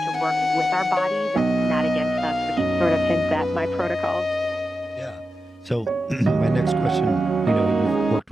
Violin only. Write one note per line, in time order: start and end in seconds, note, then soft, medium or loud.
0.00 0.16 G#5 medium
0.16 0.98 F#5 medium
0.97 1.38 C#5 medium
1.37 2.18 D#5 medium
2.17 2.59 F5 medium
2.57 3.38 D#5 medium
3.39 3.81 B4 soft
3.80 5.03 D#5 soft
6.28 7.49 C#4 soft
7.47 8.20 D#4 medium